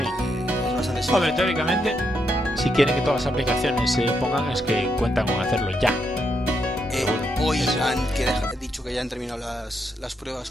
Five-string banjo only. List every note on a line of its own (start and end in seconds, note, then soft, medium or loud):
0.00 1.15 F#3 medium
0.00 0.18 C#4 medium
0.00 0.06 F#4 medium
0.06 0.48 F#4 medium
0.19 0.65 B3 medium
0.49 0.95 F#4 medium
0.65 1.25 B3 medium
0.79 1.22 D#4 medium
0.95 1.55 F#4 medium
1.09 1.85 B4 medium
1.25 1.38 B3 medium
1.39 2.28 B3 medium
1.56 1.98 F#4 medium
1.69 2.12 E4 medium
1.85 2.87 B4 medium
1.98 2.44 F#4 medium
2.15 2.55 E4 medium
2.28 2.58 B3 medium
2.45 2.74 F#4 medium
2.58 3.17 B3 medium
2.74 3.04 F#4 medium
2.88 3.34 B4 medium
3.04 3.94 F#4 medium
3.18 3.77 B3 medium
3.34 3.64 B4 medium
3.47 3.78 D#4 medium
3.64 4.07 B4 medium
3.77 4.21 B3 medium
3.94 4.23 F#4 medium
4.08 4.51 B4 medium
4.24 4.65 F#4 medium
4.38 4.81 B3 medium
4.54 4.83 B4 medium
4.68 4.98 F#4 medium
4.85 4.98 B4 medium
5.28 5.35 B3 medium
5.28 5.35 D#4 medium
5.28 5.35 F#4 medium
5.88 5.95 B3 medium
5.88 5.95 D#4 medium
5.88 5.95 F#4 medium
6.47 6.55 B3 medium
6.47 6.55 D#4 medium
6.47 6.55 F#4 medium
7.08 7.15 B3 medium
7.08 7.15 D#4 medium
7.08 7.15 F#4 medium
7.67 7.74 B3 medium
7.67 7.74 D#4 medium
7.67 7.75 F#4 medium
8.27 8.34 B3 medium
8.27 8.34 D#4 medium
8.27 8.35 F#4 medium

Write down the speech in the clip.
Eh, es bastante Hombre, teóricamente, si quieren que todas las aplicaciones se pongan, es que cuentan con hacerlo ya. Eh, bueno, hoy eso- han que deja- dicho que ya han terminado las, las pruebas